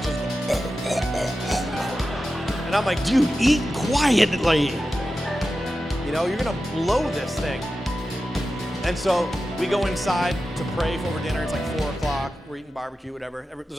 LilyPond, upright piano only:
\new Staff \with { instrumentName = "Upright piano" } { \time 4/4 \key e \minor \tempo 4 = 122 d''4 e''4 fis''4 fis''8 g''8~ | g''4 e''8 e''8 e''4. r8 | r4 \tuplet 3/2 { b''4 a''8 g''8 e''8 d''8 b'8 <ais' b'>4~ } | <ais' b'>4~ <ais' b'>16 r8. b'16 d''16 e''16 d''16 e''8 a''8 |
b''2 \tuplet 3/2 { r4 b''8 a''8 e''8 d''8 } | \tuplet 3/2 { b'8 <fis' b'>8. r16 } r4 a''4 e''16 d''16 <b' e''>8 | r1 | }